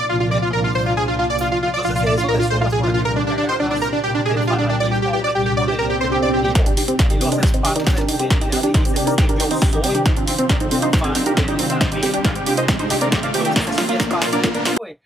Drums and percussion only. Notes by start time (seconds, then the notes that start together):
6.55 kick, snare, closed hi-hat
6.66 closed hi-hat
6.77 open hi-hat
6.88 closed hi-hat
6.99 kick, snare, closed hi-hat
7.10 closed hi-hat
7.21 open hi-hat
7.32 closed hi-hat
7.43 kick, snare, closed hi-hat
7.54 closed hi-hat
7.65 open hi-hat
7.76 closed hi-hat
7.87 kick, snare, closed hi-hat
7.98 closed hi-hat
8.09 open hi-hat
8.19 closed hi-hat
8.30 kick, snare, closed hi-hat
8.41 closed hi-hat
8.52 open hi-hat
8.63 closed hi-hat
8.74 kick, snare, closed hi-hat
8.85 closed hi-hat
8.96 open hi-hat
9.07 closed hi-hat
9.18 kick, snare, closed hi-hat
9.29 closed hi-hat
9.40 open hi-hat
9.51 closed hi-hat
9.62 kick, snare, closed hi-hat
9.73 closed hi-hat
9.84 open hi-hat
9.95 closed hi-hat
10.06 kick, snare, closed hi-hat
10.17 closed hi-hat
10.27 open hi-hat
10.38 closed hi-hat
10.49 kick, snare, closed hi-hat
10.60 closed hi-hat
10.71 open hi-hat
10.82 closed hi-hat
10.93 kick, snare, closed hi-hat
11.04 closed hi-hat
11.15 open hi-hat
11.26 closed hi-hat
11.37 kick, snare, closed hi-hat
11.48 closed hi-hat
11.59 open hi-hat
11.70 closed hi-hat
11.81 kick, snare, closed hi-hat
11.92 closed hi-hat
12.03 open hi-hat
12.14 closed hi-hat
12.24 kick, snare, closed hi-hat
12.35 closed hi-hat
12.46 open hi-hat
12.57 closed hi-hat
12.68 kick, snare, closed hi-hat
12.79 closed hi-hat
12.90 open hi-hat
13.01 closed hi-hat
13.12 kick, snare, closed hi-hat
13.23 closed hi-hat
13.34 open hi-hat
13.45 closed hi-hat
13.56 kick, snare, closed hi-hat
13.67 closed hi-hat
13.78 snare, open hi-hat, percussion blips
13.89 closed hi-hat
14.00 kick, snare, closed hi-hat
14.11 closed hi-hat, percussion blips
14.22 snare, open hi-hat
14.33 closed hi-hat
14.44 kick, snare, closed hi-hat
14.55 closed hi-hat
14.65 snare, open hi-hat